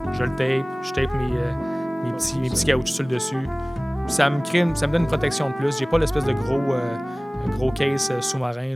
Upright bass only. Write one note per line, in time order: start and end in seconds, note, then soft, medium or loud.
0.04 0.30 F#1 loud
0.97 1.22 E1 medium
1.28 1.53 C#2 medium
2.21 2.46 E1 medium
2.52 2.77 F1 loud
3.45 3.70 E1 medium
3.76 4.01 C2 loud
4.69 4.94 G#1 medium
5.00 5.25 A1 loud
5.92 6.17 G1 medium
6.23 6.48 G#1 loud
7.34 7.44 A#1 medium
7.46 7.72 G1 loud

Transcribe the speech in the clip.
Je le tape, je tape mes, euh, mes, petits, fou, mes petits caoutchoucs sur le dessus. Ça me, crée, une- ça me donne une protection de plus. J'ai pas l'espèce de gros, euh, gros case euh, sous-marin.